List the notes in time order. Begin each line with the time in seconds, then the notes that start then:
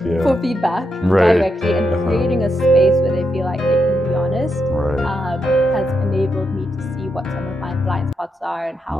Already playing: A#2 F3 A#3 F4 A#4 C#5 F5 G5 A#5
0.20 F4
0.55 A#4
0.91 F4
1.26 A#4
1.61 F2 G4 G#4 D5
2.10 C3
2.59 C4 G4 G#4 C5
3.09 G#3
3.58 F2 G#4 C5 D#5
4.05 C3
4.51 C4
4.97 G#3 F5
5.42 C2 C5 D#5 G5
5.88 G2
6.32 D#4
6.78 A#3
7.25 C2
7.71 G2